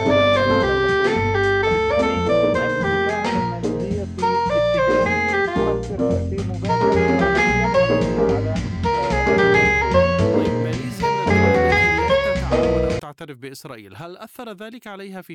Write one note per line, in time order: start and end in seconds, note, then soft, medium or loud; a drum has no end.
0.00 0.12 A4 medium
0.04 0.58 G1 medium
0.04 0.20 C4 medium
0.04 0.20 D#4 medium
0.04 0.21 G#4 medium
0.04 0.21 D5 medium
0.04 open hi-hat soft
0.10 0.38 D5 medium
0.33 0.65 C5 medium
0.33 snare soft
0.33 closed hi-hat soft
0.48 0.59 G#3 medium
0.48 0.60 C4 medium
0.48 0.60 F4 medium
0.48 0.60 A4 medium
0.48 kick soft
0.48 open hi-hat soft
0.60 0.86 C2 medium
0.60 1.09 G4 medium
0.60 open hi-hat soft
0.88 1.14 D2 medium
0.88 cross-stick medium
0.88 closed hi-hat soft
1.04 1.37 A4 medium
1.04 snare medium
1.04 ride medium
1.15 1.68 G1 medium
1.35 1.61 G4 medium
1.43 closed hi-hat soft
1.63 1.93 A4 medium
1.71 2.11 D2 medium
1.71 open hi-hat soft
1.87 kick soft
1.91 2.00 D5 medium
1.97 2.12 G#3 soft
1.97 2.13 C4 soft
1.97 2.13 F4 soft
1.97 2.13 A4 medium
1.97 cross-stick soft
1.97 closed hi-hat soft
2.03 2.26 A4 medium
2.14 2.25 F2 medium
2.25 2.51 A#1 medium
2.25 2.40 B3 soft
2.25 2.40 E4 soft
2.25 2.40 A4 soft
2.25 2.41 C#5 soft
2.25 2.53 D5 medium
2.25 open hi-hat soft
2.42 3.01 A#3 soft
2.42 3.02 D#4 soft
2.42 3.02 G#4 soft
2.42 3.02 C5 soft
2.53 2.78 B1 medium
2.53 2.85 C5 medium
2.53 closed hi-hat soft
2.69 open hi-hat soft
2.80 3.32 F1 medium
2.80 3.11 G4 medium
2.80 open hi-hat soft
3.08 3.27 G#4 medium
3.08 cross-stick medium
3.08 closed hi-hat soft
3.24 3.52 A#4 medium
3.24 snare medium
3.24 ride medium
3.35 3.87 A#1 medium
3.63 3.77 A#3 soft
3.63 3.78 D#4 soft
3.63 3.78 G#4 soft
3.63 3.78 C5 medium
3.63 closed hi-hat soft
3.79 open hi-hat soft
3.90 4.42 F1 medium
3.90 open hi-hat soft
4.18 cross-stick medium
4.18 closed hi-hat soft
4.23 4.51 A#4 medium
4.34 open hi-hat soft
4.46 4.98 A#1 medium
4.46 open hi-hat soft
4.50 4.80 D5 medium
4.74 closed hi-hat soft
4.78 5.03 C5 medium
4.88 5.25 A#3 medium
4.88 5.25 D#4 soft
4.88 5.26 G#4 soft
4.88 5.26 C5 medium
4.88 snare soft
4.88 open hi-hat soft
5.00 5.41 F1 medium
5.00 open hi-hat soft
5.06 5.35 G#4 medium
5.28 cross-stick soft
5.28 closed hi-hat soft
5.33 5.46 G4 medium
5.44 5.71 F4 medium
5.44 muted upright bass stroke soft
5.44 open hi-hat soft
5.55 5.89 A#1 medium
5.55 5.69 G#3 medium
5.55 5.70 D4 soft
5.55 5.70 G4 medium
5.55 5.70 A#4 medium
5.55 open hi-hat soft
5.83 closed hi-hat soft
5.92 6.00 C2 medium
5.98 6.09 B1 medium
5.98 6.08 C4 medium
5.98 6.09 F4 medium
5.98 6.09 A#4 medium
5.98 6.09 D5 medium
5.98 open hi-hat soft
6.09 6.35 F1 medium
6.09 open hi-hat soft
6.37 6.62 G#1 medium
6.37 cross-stick medium
6.37 closed hi-hat soft
6.54 open hi-hat soft
6.64 6.79 A#1 medium
6.64 ride medium
6.69 6.92 A#4 medium
6.80 7.06 G#3 medium
6.80 7.07 C#4 medium
6.80 7.07 G4 medium
6.80 7.07 A#4 medium
6.80 muted upright bass stroke soft
6.80 ride soft
6.92 7.19 F2 medium
6.92 hi-hat pedal soft
6.92 ride medium
6.96 7.20 G#4 medium
7.07 7.18 C4 medium
7.07 7.18 F4 medium
7.07 7.19 A#4 medium
7.07 7.19 C#5 medium
7.07 ride soft
7.19 7.46 C#2 medium
7.19 7.35 G4 medium
7.19 ride medium
7.35 7.66 G#4 medium
7.35 snare medium
7.35 ride medium
7.46 7.73 B1 medium
7.46 hi-hat pedal soft
7.65 7.74 A#4 medium
7.73 8.00 A#1 medium
7.73 8.00 C#5 medium
7.73 ride medium
7.89 8.15 A#3 medium
7.89 8.15 D#4 medium
7.89 8.16 G#4 medium
7.89 8.16 C5 medium
8.01 8.27 A1 medium
8.01 hi-hat pedal soft
8.01 ride medium
8.16 8.27 G#3 medium
8.16 8.27 C#4 medium
8.16 8.27 G4 medium
8.16 8.28 A#4 medium
8.28 8.54 G#1 medium
8.28 ride medium
8.55 8.63 A#1 medium
8.55 hi-hat pedal medium
8.55 ride medium
8.63 8.72 G#1 medium
8.73 8.82 F1 medium
8.83 9.09 C#2 medium
8.83 9.14 A#4 medium
8.83 ride medium
8.93 snare soft
9.01 snare soft
9.10 9.36 C2 medium
9.10 9.37 G#4 medium
9.10 hi-hat pedal medium
9.10 ride medium
9.26 9.62 G#3 medium
9.26 9.62 C#4 medium
9.26 9.62 G4 medium
9.26 9.63 A#4 medium
9.26 kick medium
9.26 ride soft
9.36 9.63 A#1 medium
9.36 9.53 G4 medium
9.36 ride medium
9.53 9.83 G#4 medium
9.53 kick medium
9.53 ride medium
9.63 9.90 C#2 medium
9.63 hi-hat pedal medium
9.82 9.92 A#4 medium
9.91 10.18 F2 medium
9.91 10.18 C#5 medium
9.91 ride medium
10.18 10.45 G#2 medium
10.18 10.33 B3 medium
10.18 10.33 E4 medium
10.18 10.33 A4 medium
10.18 10.34 C#5 medium
10.18 hi-hat pedal medium
10.18 ride medium
10.33 10.58 A#3 medium
10.33 10.59 D#4 medium
10.33 10.59 G#4 medium
10.33 10.59 C5 medium
10.45 10.72 A#2 medium
10.45 ride medium
10.72 10.88 C3 medium
10.72 hi-hat pedal medium
10.72 ride medium
10.88 muted upright bass stroke soft
10.99 11.25 C#3 medium
10.99 11.27 A#4 medium
10.99 ride medium
11.26 11.53 F#2 medium
11.26 11.41 A3 medium
11.26 11.42 D4 medium
11.26 11.42 G4 medium
11.26 11.42 C5 medium
11.26 hi-hat pedal medium
11.26 ride medium
11.30 11.57 G#4 medium
11.42 11.67 G#3 medium
11.42 11.67 C#4 medium
11.42 11.67 F#4 medium
11.42 11.68 B4 medium
11.54 11.80 E2 medium
11.54 11.71 F#4 medium
11.54 ride medium
11.70 12.00 G#4 medium
11.70 kick medium
11.70 ride medium
11.81 12.08 D#2 medium
11.81 hi-hat pedal medium
11.97 12.09 A#4 medium
11.97 ride soft
12.08 12.34 C#2 medium
12.08 12.35 C#5 medium
12.08 ride medium
12.35 12.62 C2 medium
12.35 hi-hat pedal medium
12.35 ride medium
12.50 12.87 B3 medium
12.50 12.88 E4 medium
12.50 12.88 A#4 medium
12.50 12.88 D#5 medium
12.50 snare medium
12.50 ride soft
12.62 12.89 B1 medium
12.62 ride medium
12.89 12.99 A#1 medium
12.89 snare soft
12.89 hi-hat pedal soft
12.89 ride medium